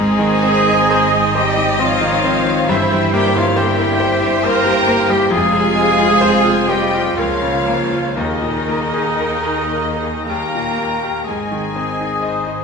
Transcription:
Already playing: G#1 G#2 G#3 C4 D#4 G#4 C5 D#5 G#5
0.19 D#3
0.43 C4
0.67 D#4
0.90 C4 D#4 C5 D#5
1.12 D#4
1.35 G3 G4 C5 D#5 G5
1.57 D#4
1.78 F3 C4 F4 C#5 F5
2.01 D#3
2.24 C4 D#4
2.46 D#3
2.68 G1 G2 E3 E4 C5 E5
2.92 G3
3.13 G3 A#3 G4 E5 G5
3.35 F3 E4 F4 C#5 F5
3.56 G3 A#3 E4 G4 A#4 C5 E5 G5
3.78 E4
3.99 G4 C5
4.21 E4
4.43 A#3 G4 A#4 G5 A#5
4.65 G3
4.87 A#3
5.09 G3 G4 E5 G5
5.30 F1 F2 G#3 C4 F4 G#4 F5 G#5
5.52 C3
5.74 G#3
5.98 F4
6.21 C5
6.44 F4
6.68 G3 G4 C5 D#5 G5
6.93 F4
7.16 C#2 F3 A#3 F4 A#4 C#5 F5
7.41 C#3
7.66 A#3 C5
7.92 F4
8.15 D#2 D#3 A#3 D#4 G#4 A#4 D#5
8.42 A#2
8.68 A#3
8.94 G#4
9.19 A#4
9.45 G#4
9.74 A#4
10.02 G#4
10.26 D#2 G3 A#3 D#4 G4 A#4 G5 A#5
10.55 A#2
10.78 A#3
11.04 G4
11.24 G#1 G#3 C4 D#4 G#4 D#5 G#5
11.29 G#2
11.50 D#3 C4 G#4
11.72 C4 D#4
11.97 C4 D#4 G#4
12.20 D#4 C5 D#5
12.43 C4 D#4 G#4

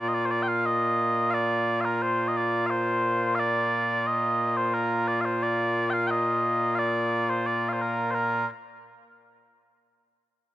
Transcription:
Already playing: A#2 A#3 F4
0.08 D#5
0.14 D5
0.26 C5
0.31 D5
0.43 G5
0.48 F5
0.66 D#5
1.30 D5 F5
1.81 F5
1.85 A#4
2.02 C5
2.28 D#5
2.37 D5
2.66 C5 F5
3.35 F5
3.39 D5
4.07 D#5
4.57 C5
4.74 A#4
5.08 D5
5.21 F5
5.25 C5
5.43 D5
5.90 F5 G5
6.07 D#5 G5
6.75 D5 F5
7.30 C5
7.46 D5
7.69 C5 F5
7.82 A#4
8.11 A#4 C5

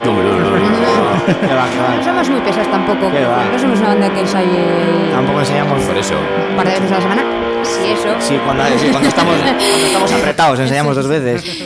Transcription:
0.07 A#2 F3 A#3
0.31 A#2 F3 A#3
0.55 A#2 F3 A#3
0.79 A#2 F3 A#3
1.03 A#2 F3 A#3
1.26 F2 C3 F3
1.48 F2 C3 F3
1.72 F2 C3 F3
1.96 F2 C3 F3
2.20 F2 C3 F3
2.44 F2 C3 F3
2.67 F2 C3 F3
2.91 F2 C3 F3
3.15 F2 C3 F3
3.38 G2 D3 G3
3.62 G2 D3 G3
3.86 G2 D3 G3
4.08 G2 D3 G3
4.32 G2 D3 G3
4.55 G2 D3 G3
4.79 G2 D3 G3
5.03 G2 D3 G3
5.26 G2 D3 G3
5.50 G2 D3 G3
5.74 G2 D3 G3
5.98 G2 D3 G3
6.22 G2 D3 G3
6.45 G2 D3 G3
6.67 G2 D3 G3
6.92 A#2 F3 A#3
7.15 A#2 F3 A#3
7.40 A#2 F3 A#3
7.63 A#2 F3 A#3
7.87 A#2 F3 A#3
8.10 A#2 F3 A#3
8.33 A#2 F3 A#3
8.56 A#2 F3 A#3
8.81 F2 C3 F3
9.03 F2 C3 F3
9.28 F2 C3 F3
9.51 F2 C3 F3
9.75 F2 C3 F3
10.00 G2 D3 G3
10.21 G2 D3 G3

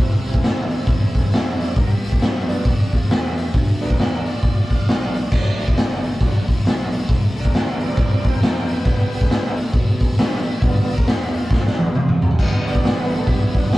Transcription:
Already playing: C2 E3 C4
0.26 G3 C4 E4, open hi-hat
0.34 kick
0.43 D2, snare, open hi-hat
0.70 open hi-hat
0.87 E2, kick, open hi-hat
1.15 kick, open hi-hat
1.32 F2, snare, open hi-hat
1.60 D5, open hi-hat
1.76 G2 A#4, kick, open hi-hat
1.86 F#4
1.90 G4
2.04 open hi-hat
2.12 kick
2.20 F#2, snare, open hi-hat
2.47 G3 B3 D4 F4, open hi-hat
2.65 F2 A#3, kick, open hi-hat
2.80 D4
2.93 F4, kick, open hi-hat
3.09 E2 G4, snare, open hi-hat
3.37 open hi-hat
3.54 D2, kick, open hi-hat
3.81 G3 B3 D4 A4, open hi-hat
3.85 D4 A#4
3.90 kick
3.98 E2 D4 A#4, snare, open hi-hat
4.14 D4 A#4
4.26 F4 D5, muted fingered electric bass stroke, open hi-hat
4.42 D2 F4 D5, kick, open hi-hat
4.60 F4 D5
4.70 D5, muted fingered electric bass stroke, kick, open hi-hat
4.75 F5
4.86 B1 D5 F5, snare, open hi-hat
5.04 D5 F5
5.15 open hi-hat
5.21 D5
5.31 A1 F#3 A3 D4, kick, crash
5.60 open hi-hat
5.68 kick
5.76 F#1, snare, open hi-hat
6.04 open hi-hat
6.20 A1 F#3 A3 D4, kick, open hi-hat
6.48 kick, open hi-hat
6.64 B1, snare, open hi-hat
6.92 open hi-hat
7.09 C2, kick, open hi-hat
7.36 D4 A4 A#4, open hi-hat
7.45 kick
7.53 D2 D4 A#4, snare, open hi-hat
7.70 D4 A#4
7.80 E3 G3 C4, open hi-hat
7.85 A#4 D5
7.97 E2 A#4 D5, kick, open hi-hat
8.13 A#4 D5
8.24 kick, open hi-hat
8.28 A#4 G5
8.41 F2 A#4 G5, snare, open hi-hat
8.58 A#4 G5
8.69 B4, open hi-hat
8.73 G5
8.85 G2 D3 G3 B3, kick, open hi-hat
9.13 open hi-hat
9.21 kick
9.29 A2, snare, open hi-hat
9.57 open hi-hat
9.73 B2, kick, open hi-hat
10.00 kick, open hi-hat
10.17 G2 G4, snare, open hi-hat
10.45 muted fingered electric bass stroke, open hi-hat
10.60 D2 D3 G3 E4, kick, open hi-hat
10.64 B3 F4
10.90 A#4, open hi-hat
10.98 kick
11.06 E2 G4, snare, open hi-hat
11.34 F4, open hi-hat
11.50 D2, kick, snare
11.66 F3 D4, snare
11.79 D3 G3 B3, high tom
11.87 high tom
11.95 F2, mid tom
12.09 mid tom
12.22 floor tom
12.31 floor tom
12.39 D2 D3 G3 B3, kick, crash
12.65 C#5, open hi-hat
12.71 D5
12.75 kick
12.83 A1, snare, open hi-hat
13.00 B4
13.11 A4, open hi-hat
13.27 B1 G4, kick, open hi-hat
13.43 E4
13.55 D4, kick, open hi-hat
13.71 C2 B3, snare, open hi-hat

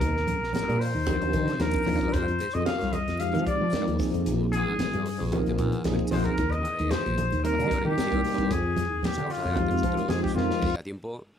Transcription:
Already playing: A#4
0.00 D#2, kick, closed hi-hat, muted conga
0.17 snare
0.27 closed hi-hat, muted conga, low conga
0.41 A#1, snare
0.53 A#4, snare, closed hi-hat, low conga
0.68 A#2, closed hi-hat
0.80 C5, open hi-hat
0.94 D#2
1.07 F3 C4 D4 D#4 A#4, kick, closed hi-hat, muted conga, high conga
1.21 D#2, closed hi-hat
1.33 D#3, kick, closed hi-hat
1.48 snare, closed hi-hat
1.59 D#2 F3 C4 D4 D#4 A#4, snare, closed hi-hat, high conga
1.75 kick
1.86 D#2 F3 C4 D4 D#4 F4, open hi-hat, muted conga, high conga
2.01 kick, closed hi-hat
2.12 F2 C5, kick, closed hi-hat, muted conga
2.28 closed hi-hat
2.40 closed hi-hat, muted conga
2.54 F2 D#5, closed hi-hat
2.66 F5, snare, closed hi-hat, high conga
2.81 C2, snare, closed hi-hat
2.93 D#5, closed hi-hat, high conga
3.08 F2, snare, closed hi-hat
3.19 F3 G#3 C4 D#4 G4 F5, closed hi-hat, muted conga
3.34 F3, closed hi-hat
3.46 D5, kick, closed hi-hat
3.61 F3
3.73 F3 G#3 C4 D#4 A#4, snare, closed hi-hat, high conga
3.88 D#2, closed hi-hat
3.99 F3 A#3 C4 D#4 G#4, kick, snare, open hi-hat, muted conga
4.14 F2, closed hi-hat
4.25 A#1, closed hi-hat, muted conga
4.52 G#4, closed hi-hat, muted conga
4.67 G#1
4.79 snare, closed hi-hat, low conga
4.93 G2, closed hi-hat
5.06 open hi-hat
5.20 A#1
5.32 F3 A#3 C4 D#4 A#4, kick, closed hi-hat, muted conga, high conga
5.46 A#1, closed hi-hat
5.58 A#2, kick, closed hi-hat
5.72 closed hi-hat
5.84 A#1 F3 A#3 C4 D#4 G#4, snare, closed hi-hat, high conga
5.99 kick
6.11 A#1 F3 A#3 C4 D#4 G#4 C5, snare, open hi-hat, muted conga, high conga
6.24 A#4, kick, closed hi-hat
6.38 D#2, kick, closed hi-hat, muted conga
6.51 D#5, closed hi-hat
6.65 closed hi-hat, muted conga
6.79 D#2, closed hi-hat
6.90 C5, snare, closed hi-hat, high conga
7.06 A#1, closed hi-hat
7.18 closed hi-hat, high conga
7.32 D#2, closed hi-hat
7.44 G3 A#3 C4 D#4 A#4, closed hi-hat, muted conga
7.59 D#3, closed hi-hat
7.71 kick, closed hi-hat
7.85 D#3 G4
7.97 G3 A#3 C4 D#4 A#4, snare, closed hi-hat, high conga
8.12 C2, kick, closed hi-hat
8.23 G3 A#3 C4 D#4 A#4, muted fretless electric bass stroke, snare, open hi-hat
8.38 C2, kick, closed hi-hat
8.50 F2 G#4, kick, closed hi-hat, muted conga
8.77 closed hi-hat, muted conga, low conga
8.91 D#2
9.03 G4, snare, closed hi-hat, low conga
9.17 D3, closed hi-hat
9.30 F4, open hi-hat
9.45 F2
9.56 F3 G#3 C4 D#4 G4, kick, closed hi-hat, muted conga, high conga
9.71 F2, closed hi-hat
9.83 F3, kick, closed hi-hat
9.97 closed hi-hat
10.09 F2 F3 G#3 C4 D#4 G4 G#4, snare, closed hi-hat, high conga
10.22 G4, kick
10.34 F2 F3 G#3 C4 D#4 F4 A#4, snare, muted conga, high conga
10.51 snare
10.62 F2, kick, crash

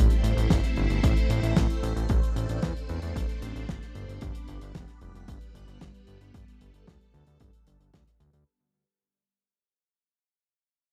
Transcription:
Already playing: A3 C4 E4 C5
0.10 closed hi-hat
0.24 A1, closed hi-hat
0.37 A1, closed hi-hat
0.50 G1, kick, snare, closed hi-hat
0.63 snare, closed hi-hat
0.76 G1, closed hi-hat
0.90 G1, closed hi-hat
1.03 A1, kick, closed hi-hat
1.17 closed hi-hat
1.30 A1, closed hi-hat
1.43 A1, closed hi-hat
1.56 A1, kick, snare, closed hi-hat
1.70 closed hi-hat
1.83 A1, closed hi-hat
1.96 A1, closed hi-hat
2.09 A1 D4, kick, closed hi-hat
2.23 closed hi-hat
2.36 A1, closed hi-hat
2.49 A1, closed hi-hat
2.62 E2, kick, snare, closed hi-hat
2.77 closed hi-hat
2.89 E2, closed hi-hat
3.02 E2, closed hi-hat
3.16 A1, kick, closed hi-hat
3.29 closed hi-hat
3.42 A1, closed hi-hat
3.56 A1, closed hi-hat
3.69 G1, kick, snare, closed hi-hat
3.82 snare, closed hi-hat
3.95 G1, closed hi-hat
4.09 G1, closed hi-hat
4.21 G1 G3 B3 B4, kick, closed hi-hat
4.35 closed hi-hat
4.48 G1, closed hi-hat
4.61 G1, closed hi-hat
4.75 F1, kick, snare, closed hi-hat
4.88 snare, closed hi-hat
5.01 F1, closed hi-hat
5.15 F1, closed hi-hat
5.28 G1, kick, closed hi-hat
5.41 closed hi-hat
5.55 G1, closed hi-hat
5.68 G1, closed hi-hat
5.81 G1, kick, snare, closed hi-hat
5.94 closed hi-hat
6.07 G1, closed hi-hat
6.21 G1, closed hi-hat
6.34 G1 A4, kick, closed hi-hat
6.48 closed hi-hat
6.61 G1, closed hi-hat
6.74 G1, closed hi-hat
6.87 D2, kick, snare, closed hi-hat
7.01 closed hi-hat
7.14 D2, closed hi-hat
7.27 D2, closed hi-hat
7.40 G1, kick, closed hi-hat
7.53 closed hi-hat
7.67 G1, closed hi-hat
7.80 G1, closed hi-hat
7.94 D2, kick, snare, closed hi-hat
8.07 snare, closed hi-hat
8.20 D2, closed hi-hat
8.33 D2, closed hi-hat

